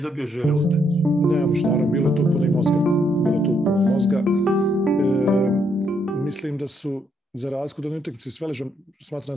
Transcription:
0.44 1.45 D3 loud
0.64 1.65 F3 medium
1.05 2.05 D4 medium
1.24 2.25 F4 loud
1.64 2.65 A3 medium
2.05 3.06 D3 medium
2.26 3.26 F3 medium
2.66 3.66 D4 medium
2.86 3.66 F4 medium
3.26 3.66 A3 medium
3.66 4.67 G3 loud
3.87 4.87 A#3 medium
4.27 5.27 F4 medium
4.47 5.48 G4 loud
4.87 5.88 D4 medium
5.28 6.28 G3 medium
5.47 6.48 A#3 medium
5.88 6.89 F4 medium
6.08 6.88 G4 medium
6.48 6.89 D4 medium

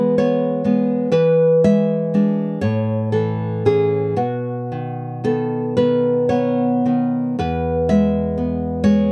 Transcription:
0.00 1.08 E3 medium
0.00 0.63 G#3 medium
0.00 0.17 B3 medium
0.00 0.16 B4 loud
0.18 0.63 B3 medium
0.18 1.08 C#5 medium
0.64 1.09 G#3 soft
0.64 1.09 B3 medium
1.12 2.58 E3 medium
1.12 1.60 B4 loud
1.64 2.13 G#3 medium
1.64 2.59 E5 medium
2.14 2.59 G#3 medium
2.14 2.59 D4 medium
2.61 4.13 A2 medium
2.61 3.10 C#5 medium
3.12 3.65 E3 medium
3.12 3.62 A4 medium
3.65 4.14 E3 soft
3.65 4.14 C#4 soft
3.65 4.16 G#4 medium
4.16 7.35 B2 medium
4.16 6.81 F#4 medium
4.72 5.23 D#3 soft
5.24 5.76 D#3 soft
5.24 5.76 B3 medium
5.24 5.74 A4 medium
5.77 6.84 D#3 soft
5.77 6.28 B3 medium
5.77 6.28 B4 medium
6.29 6.85 B3 medium
6.29 7.35 C#5 medium
6.86 7.36 D#3 soft
6.86 7.36 B3 soft
7.39 9.12 E2 medium
7.39 7.88 B4 medium
7.89 8.83 G#3 medium
7.89 8.79 E5 loud
8.38 9.12 B3 medium
8.84 9.12 G#3 medium
8.84 9.12 C#5 loud

